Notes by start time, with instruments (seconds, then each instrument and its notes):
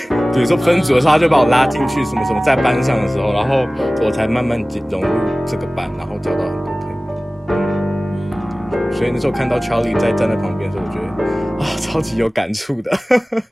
Already playing: grand piano D#4 F4 A4 C5 D#5
0.10 slap bass A#1, grand piano A#2 D4 F#4 G#4 A#4 B4
0.18 grand piano C#5
0.92 slap bass C#2
1.33 grand piano D4 F#4 G#4 A#4 D5
1.76 grand piano A#5
1.96 grand piano C#6
2.16 grand piano F#5 A#5
2.36 grand piano F#5
2.56 slap bass C2, grand piano C3 C4 E4 G4 A#4 C5
3.40 slap bass D2
3.79 grand piano C4 E4 G4 A#4 D5
5.02 slap bass F1, grand piano D#4 F4 G4 G#4 D5
5.10 grand piano A4
5.85 slap bass G1
6.25 grand piano D#4 F4 G4 A4 D5
6.67 grand piano A5
7.08 grand piano D5
7.48 slap bass G1, grand piano G2 F4 G4 A4 A#4 D5
8.31 slap bass A1
8.71 grand piano F4 G4 A4 A#4 C5
9.34 grand piano G5
9.54 grand piano F5
9.75 grand piano D5
9.93 slap bass G1, grand piano G2 D#4 F4 G4 A4 D5
10.77 slap bass A1
11.17 grand piano D#4 F4 G4 A4 C5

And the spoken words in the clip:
比如说分组的时候，他就把我拉进去什么什么，在班上的时候，然后我才慢慢融入这个班，然后交到很多朋友，嗯。嗯，所以那时候看到 Charlie 在站在旁边的时候，我觉得 啊，超级有感触的。